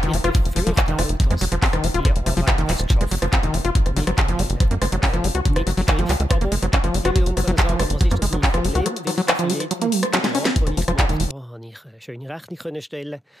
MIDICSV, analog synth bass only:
0, 0, Header, 1, 2, 480
1, 0, Start_track
1, 0, Tempo, 425532
1, 393, Time_signature, 4, 2, 24, 8
1, 12758, End_track
2, 0, Start_track
2, 0, Title_t, "Analog synth bass"
2, 0, Program_c, 0, 38
2, 32, Note_on_c, 0, 29, 86
2, 109, Note_off_c, 0, 29, 0
2, 152, Note_on_c, 0, 29, 107
2, 229, Note_off_c, 0, 29, 0
2, 272, Note_on_c, 0, 29, 92
2, 349, Note_off_c, 0, 29, 0
2, 512, Note_on_c, 0, 29, 89
2, 589, Note_off_c, 0, 29, 0
2, 632, Note_on_c, 0, 29, 99
2, 709, Note_off_c, 0, 29, 0
2, 753, Note_on_c, 0, 29, 92
2, 829, Note_off_c, 0, 29, 0
2, 993, Note_on_c, 0, 29, 86
2, 1069, Note_off_c, 0, 29, 0
2, 1113, Note_on_c, 0, 29, 105
2, 1189, Note_off_c, 0, 29, 0
2, 1232, Note_on_c, 0, 29, 93
2, 1309, Note_off_c, 0, 29, 0
2, 1473, Note_on_c, 0, 41, 85
2, 1549, Note_off_c, 0, 41, 0
2, 1592, Note_on_c, 0, 29, 96
2, 1669, Note_off_c, 0, 29, 0
2, 1713, Note_on_c, 0, 29, 88
2, 1789, Note_off_c, 0, 29, 0
2, 1952, Note_on_c, 0, 29, 85
2, 2029, Note_off_c, 0, 29, 0
2, 2072, Note_on_c, 0, 29, 103
2, 2149, Note_off_c, 0, 29, 0
2, 2192, Note_on_c, 0, 27, 88
2, 2269, Note_off_c, 0, 27, 0
2, 2432, Note_on_c, 0, 29, 88
2, 2509, Note_off_c, 0, 29, 0
2, 2552, Note_on_c, 0, 29, 102
2, 2629, Note_off_c, 0, 29, 0
2, 2672, Note_on_c, 0, 29, 96
2, 2749, Note_off_c, 0, 29, 0
2, 2912, Note_on_c, 0, 30, 90
2, 2989, Note_off_c, 0, 30, 0
2, 3033, Note_on_c, 0, 27, 98
2, 3109, Note_off_c, 0, 27, 0
2, 3152, Note_on_c, 0, 27, 89
2, 3229, Note_off_c, 0, 27, 0
2, 3392, Note_on_c, 0, 29, 87
2, 3469, Note_off_c, 0, 29, 0
2, 3513, Note_on_c, 0, 30, 99
2, 3589, Note_off_c, 0, 30, 0
2, 3633, Note_on_c, 0, 30, 90
2, 3709, Note_off_c, 0, 30, 0
2, 3873, Note_on_c, 0, 29, 85
2, 3949, Note_off_c, 0, 29, 0
2, 3993, Note_on_c, 0, 29, 107
2, 4069, Note_off_c, 0, 29, 0
2, 4113, Note_on_c, 0, 29, 91
2, 4189, Note_off_c, 0, 29, 0
2, 4352, Note_on_c, 0, 30, 88
2, 4429, Note_off_c, 0, 30, 0
2, 4473, Note_on_c, 0, 30, 102
2, 4549, Note_off_c, 0, 30, 0
2, 4593, Note_on_c, 0, 30, 90
2, 4669, Note_off_c, 0, 30, 0
2, 4832, Note_on_c, 0, 30, 88
2, 4909, Note_off_c, 0, 30, 0
2, 4952, Note_on_c, 0, 30, 99
2, 5029, Note_off_c, 0, 30, 0
2, 5072, Note_on_c, 0, 30, 90
2, 5149, Note_off_c, 0, 30, 0
2, 5312, Note_on_c, 0, 42, 85
2, 5389, Note_off_c, 0, 42, 0
2, 5432, Note_on_c, 0, 30, 103
2, 5509, Note_off_c, 0, 30, 0
2, 5552, Note_on_c, 0, 30, 90
2, 5629, Note_off_c, 0, 30, 0
2, 5792, Note_on_c, 0, 30, 84
2, 5869, Note_off_c, 0, 30, 0
2, 5913, Note_on_c, 0, 30, 105
2, 5989, Note_off_c, 0, 30, 0
2, 6033, Note_on_c, 0, 37, 92
2, 6109, Note_off_c, 0, 37, 0
2, 6272, Note_on_c, 0, 30, 85
2, 6349, Note_off_c, 0, 30, 0
2, 6392, Note_on_c, 0, 30, 103
2, 6469, Note_off_c, 0, 30, 0
2, 6512, Note_on_c, 0, 30, 94
2, 6589, Note_off_c, 0, 30, 0
2, 6752, Note_on_c, 0, 32, 89
2, 6829, Note_off_c, 0, 32, 0
2, 6872, Note_on_c, 0, 37, 98
2, 6949, Note_off_c, 0, 37, 0
2, 6992, Note_on_c, 0, 37, 95
2, 7069, Note_off_c, 0, 37, 0
2, 7233, Note_on_c, 0, 30, 88
2, 7309, Note_off_c, 0, 30, 0
2, 7352, Note_on_c, 0, 30, 95
2, 7429, Note_off_c, 0, 30, 0
2, 7472, Note_on_c, 0, 30, 93
2, 7549, Note_off_c, 0, 30, 0
2, 7712, Note_on_c, 0, 30, 82
2, 7789, Note_off_c, 0, 30, 0
2, 7832, Note_on_c, 0, 30, 98
2, 7909, Note_off_c, 0, 30, 0
2, 7953, Note_on_c, 0, 30, 94
2, 8029, Note_off_c, 0, 30, 0
2, 8192, Note_on_c, 0, 30, 87
2, 8269, Note_off_c, 0, 30, 0
2, 8312, Note_on_c, 0, 30, 96
2, 8389, Note_off_c, 0, 30, 0
2, 8432, Note_on_c, 0, 30, 94
2, 8509, Note_off_c, 0, 30, 0
2, 8672, Note_on_c, 0, 30, 89
2, 8749, Note_off_c, 0, 30, 0
2, 8792, Note_on_c, 0, 30, 104
2, 8869, Note_off_c, 0, 30, 0
2, 8912, Note_on_c, 0, 30, 91
2, 8989, Note_off_c, 0, 30, 0
2, 9152, Note_on_c, 0, 42, 88
2, 9229, Note_off_c, 0, 42, 0
2, 9272, Note_on_c, 0, 30, 95
2, 9349, Note_off_c, 0, 30, 0
2, 9392, Note_on_c, 0, 30, 90
2, 9469, Note_off_c, 0, 30, 0
2, 9632, Note_on_c, 0, 30, 85
2, 9709, Note_off_c, 0, 30, 0
2, 9752, Note_on_c, 0, 30, 103
2, 9828, Note_off_c, 0, 30, 0
2, 9872, Note_on_c, 0, 37, 91
2, 9949, Note_off_c, 0, 37, 0
2, 12032, Note_on_c, 0, 29, 84
2, 12109, Note_off_c, 0, 29, 0
2, 12152, Note_on_c, 0, 29, 99
2, 12229, Note_off_c, 0, 29, 0
2, 12272, Note_on_c, 0, 29, 92
2, 12349, Note_off_c, 0, 29, 0
2, 12512, Note_on_c, 0, 29, 89
2, 12589, Note_off_c, 0, 29, 0
2, 12632, Note_on_c, 0, 29, 97
2, 12709, Note_off_c, 0, 29, 0
2, 12758, End_track
0, 0, End_of_file